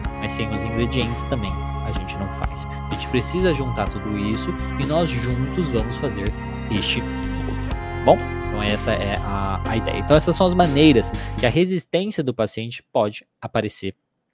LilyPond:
<<
  \new Staff \with { instrumentName = "String section" } { \time 4/4 \key f \minor \tempo 4 = 62 << { des'''2 c'''2~ | c'''2 bes''2 | c'''2 bes''2 | } \\ { <aes' f''>1 | <g' e''>1 | <aes f''>1 | } >> }
  \new Staff \with { instrumentName = "Grand piano" } { \time 4/4 \key f \minor <des' f' aes'>8 <des' f' bes'>8 <des' f' aes'>4 <des' f' aes'>4 <des' f' aes'>4 | <c' e' g'>8 <c' e' g'>8 <c' e' bes'>4 <c' e' g'>4 <c' e' a' bes'>4 | <c' f' aes'>8 <c' f' g'>8 <c' f' g'>4 <c' f' aes'>4 <c' f' aes' bes'>4 | }
  \new Staff \with { instrumentName = "Grand piano" } { \clef bass \time 4/4 \key f \minor aes,4. r2 r8 | g,4. r2 r8 | c4. r2 r8 | }
  \new Staff \with { instrumentName = "Cello" } { \time 4/4 \key f \minor des'4. r2 r8 | c'2 bes4 c'4 | f'4. r2 r8 | }
  \new Staff \with { instrumentName = "Fretless electric bass" } { \clef bass \time 4/4 \key f \minor des,8. des,8. des,4 des,4 bes,,8 | c,8. c,8. c,4 c,4 g,,8 | f,,8. f,,8. f,,4 f,,4 g,,8 | }
  \new DrumStaff \with { instrumentName = "Drums" } \drummode { \time 4/4 <hh bd>8 hh8 <hh sn>8 hh8 <hh bd>8 <hh bd>8 <hh sn>8 hh8 | <hh bd>8 hh8 <hh sn>8 hh8 <hh bd>8 <hh bd>8 <hh sn>8 hh8 | <hh bd>8 hh8 <hh sn>8 hh8 hh8 <hh bd>8 sn8 sn16 sn16 | }
>>